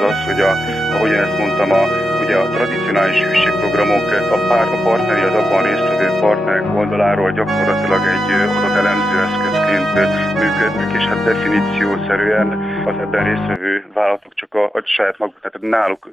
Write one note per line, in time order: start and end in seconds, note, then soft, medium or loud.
0.00 0.11 D#5 medium
0.07 3.29 D#2 medium
0.07 0.92 F#5 loud
0.27 1.68 A#2 soft
0.48 0.87 D#3 medium
0.67 2.27 A#3 medium
0.89 1.27 D#3 medium
0.89 1.71 D#5 medium
1.09 1.47 F#3 soft
1.29 2.08 D#3 soft
1.49 2.70 F#3 soft
1.69 3.52 A#2 medium
1.69 2.55 D#5 loud
1.90 3.49 A#4 soft
2.10 2.50 D#3 soft
2.31 3.90 A#3 soft
2.51 2.91 D#3 medium
2.51 2.91 C#5 medium
2.72 3.12 F#3 soft
2.92 3.72 D#3 medium
2.92 6.20 D#5 medium
3.13 4.35 F#3 medium
3.34 6.61 A#1 medium
3.54 4.97 A#2 soft
3.74 4.15 D#3 medium
3.95 5.56 A#3 medium
4.16 4.55 D#3 medium
4.36 4.76 F#3 medium
4.57 5.39 D#3 medium
4.57 4.95 A#5 medium
4.78 6.00 F#3 medium
4.99 6.61 A#2 medium
4.99 5.37 F#5 medium
5.20 6.61 A#4 soft
5.40 5.79 D#3 medium
5.40 5.78 E5 medium
5.60 6.61 A#3 medium
5.81 6.21 D#3 medium
5.81 6.20 D#5 medium
6.02 6.43 F#3 medium
6.23 6.63 D#3 soft
6.23 6.61 C#5 medium
6.44 6.64 F#3 medium
6.64 9.89 G#1 medium
6.64 7.45 G#2 medium
7.06 7.86 D#3 medium
7.46 8.28 G#2 medium
7.46 7.86 C#4 medium
7.46 7.90 C#5 medium
7.87 8.69 D#3 medium
7.87 9.49 B3 medium
7.87 9.58 B4 medium
8.29 9.10 G#2 medium
8.70 9.50 D#3 medium
9.11 9.90 G#2 medium
9.52 9.91 D#3 medium
9.52 9.91 D#4 medium
9.52 9.93 D#5 loud
9.93 13.13 G1 medium
9.93 10.73 G2 medium
9.93 10.31 D#4 medium
9.93 10.32 D#5 loud
10.34 11.14 D#3 medium
10.34 10.72 C#4 medium
10.34 10.76 C#5 medium
10.75 12.32 G2 medium
10.75 11.93 A#3 medium
10.75 11.93 A#4 medium
11.15 11.95 D#3 medium
11.56 12.36 G3 medium
11.96 12.75 D#3 medium
12.37 13.15 G3 medium
12.77 13.16 D#3 medium
13.18 13.56 G#1 medium
13.18 13.56 G#2 medium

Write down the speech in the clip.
az, hogy a, ahogyan ezt mondtam, a, ugye a tradicionális hűségprogramok a, pár, a partneri, az abban résztvevő partnerek oldaláról gyakorlatilag egy adott eszközként működnek, és hát definíciószerűen az ebben résztvevő vállalatok csak a, a saját maguk, tehát náluk